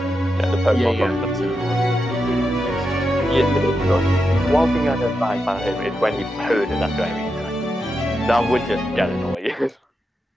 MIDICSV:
0, 0, Header, 1, 6, 480
1, 0, Start_track
1, 0, Key_signature, 2, "minor"
1, 0, Tempo, 391389
1, 1191, Time_signature, 6, 3, 24, 8
1, 1665, Tempo, 374065
1, 5025, Tempo, 391901
1, 7425, Tempo, 378549
1, 11751, End_track
2, 0, Start_track
2, 0, Title_t, "Violin section"
2, 0, Program_c, 0, 48
2, 0, Note_on_c, 0, 73, 53
2, 455, Note_off_c, 0, 73, 0
2, 473, Note_on_c, 0, 78, 48
2, 954, Note_off_c, 0, 78, 0
2, 1184, Note_on_c, 0, 74, 49
2, 1851, Note_off_c, 0, 74, 0
2, 1905, Note_on_c, 0, 78, 54
2, 2630, Note_off_c, 0, 78, 0
2, 2634, Note_on_c, 0, 74, 58
2, 3344, Note_on_c, 0, 73, 65
2, 3351, Note_off_c, 0, 74, 0
2, 4055, Note_off_c, 0, 73, 0
2, 4060, Note_on_c, 0, 74, 66
2, 4732, Note_off_c, 0, 74, 0
2, 4783, Note_on_c, 0, 76, 74
2, 5497, Note_off_c, 0, 76, 0
2, 5514, Note_on_c, 0, 74, 58
2, 6183, Note_off_c, 0, 74, 0
2, 6222, Note_on_c, 0, 74, 56
2, 6449, Note_off_c, 0, 74, 0
2, 6480, Note_on_c, 0, 76, 51
2, 6714, Note_off_c, 0, 76, 0
2, 6718, Note_on_c, 0, 78, 46
2, 6943, Note_off_c, 0, 78, 0
2, 6958, Note_on_c, 0, 78, 56
2, 7175, Note_off_c, 0, 78, 0
2, 7193, Note_on_c, 0, 74, 45
2, 7286, Note_off_c, 0, 74, 0
2, 7426, Note_on_c, 0, 79, 44
2, 7659, Note_off_c, 0, 79, 0
2, 7662, Note_on_c, 0, 78, 48
2, 7899, Note_on_c, 0, 83, 56
2, 7901, Note_off_c, 0, 78, 0
2, 8136, Note_on_c, 0, 81, 52
2, 8139, Note_off_c, 0, 83, 0
2, 8379, Note_off_c, 0, 81, 0
2, 8390, Note_on_c, 0, 79, 64
2, 8620, Note_on_c, 0, 78, 60
2, 8621, Note_off_c, 0, 79, 0
2, 8853, Note_on_c, 0, 76, 56
2, 8860, Note_off_c, 0, 78, 0
2, 9090, Note_on_c, 0, 74, 66
2, 9095, Note_off_c, 0, 76, 0
2, 9807, Note_off_c, 0, 74, 0
2, 9810, Note_on_c, 0, 79, 73
2, 10040, Note_on_c, 0, 76, 66
2, 10050, Note_off_c, 0, 79, 0
2, 10284, Note_off_c, 0, 76, 0
2, 10294, Note_on_c, 0, 81, 58
2, 10526, Note_on_c, 0, 80, 59
2, 10527, Note_off_c, 0, 81, 0
2, 10768, Note_off_c, 0, 80, 0
2, 10770, Note_on_c, 0, 77, 53
2, 11010, Note_off_c, 0, 77, 0
2, 11016, Note_on_c, 0, 75, 47
2, 11112, Note_off_c, 0, 75, 0
2, 11253, Note_on_c, 0, 73, 44
2, 11751, Note_off_c, 0, 73, 0
2, 11751, End_track
3, 0, Start_track
3, 0, Title_t, "Violin section"
3, 0, Program_c, 1, 48
3, 0, Note_on_c, 1, 73, 53
3, 805, Note_off_c, 1, 73, 0
3, 1909, Note_on_c, 1, 78, 68
3, 2581, Note_off_c, 1, 78, 0
3, 2630, Note_on_c, 1, 74, 70
3, 3335, Note_off_c, 1, 74, 0
3, 3346, Note_on_c, 1, 73, 73
3, 4056, Note_off_c, 1, 73, 0
3, 4057, Note_on_c, 1, 71, 81
3, 4767, Note_off_c, 1, 71, 0
3, 4776, Note_on_c, 1, 70, 79
3, 5480, Note_off_c, 1, 70, 0
3, 5493, Note_on_c, 1, 74, 63
3, 6565, Note_off_c, 1, 74, 0
3, 6952, Note_on_c, 1, 62, 37
3, 6953, Note_on_c, 1, 71, 35
3, 7172, Note_off_c, 1, 62, 0
3, 7173, Note_off_c, 1, 71, 0
3, 7191, Note_on_c, 1, 66, 33
3, 7192, Note_on_c, 1, 74, 33
3, 7424, Note_off_c, 1, 66, 0
3, 7425, Note_off_c, 1, 74, 0
3, 7429, Note_on_c, 1, 62, 32
3, 7431, Note_on_c, 1, 71, 33
3, 7666, Note_off_c, 1, 62, 0
3, 7667, Note_off_c, 1, 71, 0
3, 7670, Note_on_c, 1, 74, 33
3, 7672, Note_on_c, 1, 66, 36
3, 7905, Note_off_c, 1, 74, 0
3, 7906, Note_off_c, 1, 66, 0
3, 7908, Note_on_c, 1, 62, 32
3, 7908, Note_on_c, 1, 71, 35
3, 8127, Note_off_c, 1, 62, 0
3, 8127, Note_off_c, 1, 71, 0
3, 8132, Note_on_c, 1, 74, 37
3, 8135, Note_on_c, 1, 66, 34
3, 8377, Note_off_c, 1, 74, 0
3, 8378, Note_off_c, 1, 66, 0
3, 8382, Note_on_c, 1, 69, 41
3, 8383, Note_off_c, 1, 69, 0
3, 8383, Note_on_c, 1, 69, 37
3, 8606, Note_off_c, 1, 69, 0
3, 8627, Note_on_c, 1, 74, 40
3, 8629, Note_on_c, 1, 66, 39
3, 8860, Note_on_c, 1, 69, 37
3, 8863, Note_off_c, 1, 74, 0
3, 8864, Note_off_c, 1, 66, 0
3, 8864, Note_off_c, 1, 69, 0
3, 8864, Note_on_c, 1, 69, 38
3, 9101, Note_off_c, 1, 69, 0
3, 9101, Note_on_c, 1, 66, 41
3, 9107, Note_on_c, 1, 74, 42
3, 9332, Note_on_c, 1, 69, 41
3, 9334, Note_off_c, 1, 69, 0
3, 9334, Note_on_c, 1, 69, 39
3, 9338, Note_off_c, 1, 66, 0
3, 9341, Note_off_c, 1, 74, 0
3, 9556, Note_off_c, 1, 69, 0
3, 9581, Note_on_c, 1, 74, 41
3, 9582, Note_on_c, 1, 66, 44
3, 9815, Note_off_c, 1, 74, 0
3, 9816, Note_off_c, 1, 66, 0
3, 9820, Note_on_c, 1, 64, 49
3, 9823, Note_on_c, 1, 73, 47
3, 9921, Note_off_c, 1, 64, 0
3, 10182, Note_on_c, 1, 66, 47
3, 10486, Note_off_c, 1, 73, 0
3, 10528, Note_off_c, 1, 66, 0
3, 10538, Note_on_c, 1, 68, 43
3, 10538, Note_on_c, 1, 73, 47
3, 11242, Note_off_c, 1, 73, 0
3, 11254, Note_on_c, 1, 66, 40
3, 11256, Note_off_c, 1, 68, 0
3, 11257, Note_on_c, 1, 71, 37
3, 11751, Note_off_c, 1, 66, 0
3, 11751, Note_off_c, 1, 71, 0
3, 11751, End_track
4, 0, Start_track
4, 0, Title_t, "Cello section"
4, 0, Program_c, 2, 48
4, 0, Note_on_c, 2, 61, 58
4, 926, Note_off_c, 2, 61, 0
4, 1188, Note_on_c, 2, 66, 76
4, 1284, Note_off_c, 2, 66, 0
4, 1426, Note_on_c, 2, 62, 73
4, 1658, Note_off_c, 2, 62, 0
4, 1662, Note_on_c, 2, 67, 67
4, 1900, Note_off_c, 2, 67, 0
4, 1903, Note_on_c, 2, 66, 64
4, 2140, Note_on_c, 2, 71, 67
4, 2146, Note_off_c, 2, 66, 0
4, 2384, Note_on_c, 2, 70, 74
4, 2386, Note_off_c, 2, 71, 0
4, 2628, Note_off_c, 2, 70, 0
4, 2628, Note_on_c, 2, 67, 86
4, 2869, Note_off_c, 2, 67, 0
4, 2871, Note_on_c, 2, 66, 73
4, 3109, Note_on_c, 2, 71, 84
4, 3111, Note_off_c, 2, 66, 0
4, 3344, Note_off_c, 2, 71, 0
4, 3347, Note_on_c, 2, 70, 93
4, 3584, Note_off_c, 2, 70, 0
4, 3587, Note_on_c, 2, 74, 84
4, 3816, Note_off_c, 2, 74, 0
4, 3822, Note_on_c, 2, 73, 92
4, 4059, Note_off_c, 2, 73, 0
4, 4061, Note_on_c, 2, 64, 99
4, 4301, Note_off_c, 2, 64, 0
4, 4304, Note_on_c, 2, 62, 81
4, 4541, Note_on_c, 2, 67, 90
4, 4544, Note_off_c, 2, 62, 0
4, 4637, Note_off_c, 2, 67, 0
4, 4785, Note_on_c, 2, 66, 90
4, 4881, Note_off_c, 2, 66, 0
4, 5030, Note_on_c, 2, 64, 70
4, 5256, Note_off_c, 2, 64, 0
4, 5262, Note_on_c, 2, 61, 75
4, 5494, Note_off_c, 2, 61, 0
4, 5505, Note_on_c, 2, 59, 68
4, 6716, Note_off_c, 2, 59, 0
4, 6953, Note_on_c, 2, 47, 44
4, 7546, Note_off_c, 2, 47, 0
4, 7663, Note_on_c, 2, 47, 50
4, 8263, Note_off_c, 2, 47, 0
4, 8381, Note_on_c, 2, 38, 53
4, 8982, Note_off_c, 2, 38, 0
4, 9096, Note_on_c, 2, 38, 59
4, 9694, Note_off_c, 2, 38, 0
4, 9811, Note_on_c, 2, 40, 55
4, 10479, Note_off_c, 2, 40, 0
4, 10528, Note_on_c, 2, 41, 47
4, 11249, Note_on_c, 2, 42, 39
4, 11251, Note_off_c, 2, 41, 0
4, 11751, Note_off_c, 2, 42, 0
4, 11751, End_track
5, 0, Start_track
5, 0, Title_t, "Viola section"
5, 0, Program_c, 3, 48
5, 0, Note_on_c, 3, 61, 53
5, 0, Note_on_c, 3, 71, 54
5, 445, Note_off_c, 3, 61, 0
5, 447, Note_off_c, 3, 71, 0
5, 462, Note_on_c, 3, 70, 46
5, 463, Note_on_c, 3, 61, 49
5, 939, Note_off_c, 3, 61, 0
5, 948, Note_off_c, 3, 70, 0
5, 1180, Note_on_c, 3, 62, 56
5, 1181, Note_on_c, 3, 66, 52
5, 1849, Note_off_c, 3, 62, 0
5, 1850, Note_off_c, 3, 66, 0
5, 1902, Note_on_c, 3, 66, 51
5, 1903, Note_on_c, 3, 61, 55
5, 2614, Note_off_c, 3, 66, 0
5, 2629, Note_off_c, 3, 61, 0
5, 2629, Note_on_c, 3, 59, 59
5, 2632, Note_on_c, 3, 64, 59
5, 3336, Note_off_c, 3, 64, 0
5, 3349, Note_off_c, 3, 59, 0
5, 3351, Note_on_c, 3, 61, 68
5, 3351, Note_on_c, 3, 66, 59
5, 4045, Note_off_c, 3, 66, 0
5, 4059, Note_off_c, 3, 61, 0
5, 4062, Note_on_c, 3, 71, 65
5, 4065, Note_on_c, 3, 59, 65
5, 4734, Note_off_c, 3, 71, 0
5, 4735, Note_off_c, 3, 59, 0
5, 4784, Note_on_c, 3, 70, 66
5, 4785, Note_on_c, 3, 61, 65
5, 5484, Note_off_c, 3, 61, 0
5, 5484, Note_off_c, 3, 70, 0
5, 5498, Note_on_c, 3, 59, 57
5, 5502, Note_on_c, 3, 71, 58
5, 6688, Note_off_c, 3, 59, 0
5, 6714, Note_off_c, 3, 71, 0
5, 6954, Note_on_c, 3, 50, 33
5, 6956, Note_on_c, 3, 62, 35
5, 7173, Note_off_c, 3, 50, 0
5, 7174, Note_off_c, 3, 62, 0
5, 7185, Note_on_c, 3, 59, 31
5, 7186, Note_on_c, 3, 54, 31
5, 7420, Note_on_c, 3, 62, 32
5, 7421, Note_on_c, 3, 50, 32
5, 7422, Note_off_c, 3, 54, 0
5, 7422, Note_off_c, 3, 59, 0
5, 7657, Note_on_c, 3, 59, 35
5, 7659, Note_on_c, 3, 54, 35
5, 7662, Note_off_c, 3, 50, 0
5, 7662, Note_off_c, 3, 62, 0
5, 7898, Note_off_c, 3, 59, 0
5, 7898, Note_on_c, 3, 50, 30
5, 7898, Note_on_c, 3, 62, 30
5, 7899, Note_off_c, 3, 54, 0
5, 8122, Note_off_c, 3, 50, 0
5, 8122, Note_off_c, 3, 62, 0
5, 8135, Note_on_c, 3, 54, 33
5, 8136, Note_on_c, 3, 59, 33
5, 8375, Note_on_c, 3, 57, 37
5, 8378, Note_off_c, 3, 54, 0
5, 8379, Note_off_c, 3, 59, 0
5, 8379, Note_on_c, 3, 62, 40
5, 8602, Note_off_c, 3, 57, 0
5, 8604, Note_off_c, 3, 62, 0
5, 8624, Note_on_c, 3, 54, 38
5, 8624, Note_on_c, 3, 57, 37
5, 8847, Note_off_c, 3, 57, 0
5, 8862, Note_off_c, 3, 54, 0
5, 8862, Note_on_c, 3, 57, 39
5, 8864, Note_on_c, 3, 62, 38
5, 9086, Note_off_c, 3, 57, 0
5, 9101, Note_off_c, 3, 62, 0
5, 9101, Note_on_c, 3, 54, 43
5, 9101, Note_on_c, 3, 57, 43
5, 9328, Note_off_c, 3, 57, 0
5, 9338, Note_off_c, 3, 54, 0
5, 9340, Note_on_c, 3, 62, 41
5, 9343, Note_on_c, 3, 57, 39
5, 9559, Note_off_c, 3, 62, 0
5, 9561, Note_off_c, 3, 57, 0
5, 9572, Note_on_c, 3, 54, 43
5, 9573, Note_on_c, 3, 57, 41
5, 9809, Note_on_c, 3, 55, 48
5, 9811, Note_off_c, 3, 54, 0
5, 9811, Note_off_c, 3, 57, 0
5, 9811, Note_on_c, 3, 61, 48
5, 9910, Note_off_c, 3, 55, 0
5, 10166, Note_on_c, 3, 57, 44
5, 10479, Note_off_c, 3, 61, 0
5, 10520, Note_off_c, 3, 57, 0
5, 10520, Note_on_c, 3, 59, 45
5, 10524, Note_on_c, 3, 61, 46
5, 11233, Note_off_c, 3, 59, 0
5, 11235, Note_off_c, 3, 61, 0
5, 11252, Note_on_c, 3, 61, 37
5, 11253, Note_on_c, 3, 59, 38
5, 11751, Note_off_c, 3, 59, 0
5, 11751, Note_off_c, 3, 61, 0
5, 11751, End_track
6, 0, Start_track
6, 0, Title_t, "Double bass section"
6, 0, Program_c, 4, 48
6, 0, Note_on_c, 4, 42, 60
6, 923, Note_off_c, 4, 42, 0
6, 1189, Note_on_c, 4, 35, 54
6, 1854, Note_off_c, 4, 35, 0
6, 1906, Note_on_c, 4, 34, 55
6, 2616, Note_off_c, 4, 34, 0
6, 2627, Note_on_c, 4, 35, 65
6, 3334, Note_off_c, 4, 35, 0
6, 3345, Note_on_c, 4, 30, 64
6, 4042, Note_off_c, 4, 30, 0
6, 4056, Note_on_c, 4, 31, 81
6, 4731, Note_off_c, 4, 31, 0
6, 4784, Note_on_c, 4, 30, 65
6, 5483, Note_off_c, 4, 30, 0
6, 5496, Note_on_c, 4, 35, 67
6, 6711, Note_off_c, 4, 35, 0
6, 6952, Note_on_c, 4, 35, 48
6, 7545, Note_off_c, 4, 35, 0
6, 7661, Note_on_c, 4, 35, 44
6, 8262, Note_off_c, 4, 35, 0
6, 8378, Note_on_c, 4, 38, 52
6, 8981, Note_off_c, 4, 38, 0
6, 9095, Note_on_c, 4, 38, 55
6, 9693, Note_off_c, 4, 38, 0
6, 9811, Note_on_c, 4, 28, 52
6, 10479, Note_off_c, 4, 28, 0
6, 10531, Note_on_c, 4, 29, 47
6, 11253, Note_off_c, 4, 29, 0
6, 11255, Note_on_c, 4, 30, 42
6, 11751, Note_off_c, 4, 30, 0
6, 11751, End_track
0, 0, End_of_file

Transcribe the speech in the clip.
yeah, the Pokemon yeah, yeah. monster. Incineroar. He came up next. Yeah, he looks good. Yeah. One thing I don't like about him is when he poses after every attack. That would just get annoying.